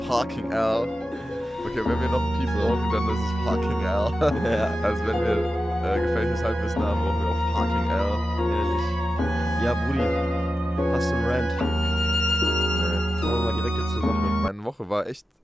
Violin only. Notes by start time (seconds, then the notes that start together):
Already playing: C#5
0.57 F5
1.01 G#5
1.43 A#5
1.64 B5
1.85 A#5
2.47 G#5
2.69 A#5
2.90 C#6
3.09 B5
3.50 A#5
4.12 F#5
4.31 G#5
5.13 F5
5.55 F#5
5.96 G#5
6.77 A#5
7.98 B5
8.39 A#5
8.79 B5
9.00 A#5
9.19 G#5
9.99 F5
10.78 G#5
11.60 F6
13.22 D#6
14.03 C#6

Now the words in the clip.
Fucking L. Okay, wenn wir noch einen Piep So. brauchen, dann ist es fucking L. Ja, Also wenn wir äh, gefährliches Halbwissen haben, brauchen wir auch fucking L. ehrlich. Ja, Brudi, hast du einen Rant? Nee. Fangen wir mal direkt jetzt zur Sache. Meine Woche war echt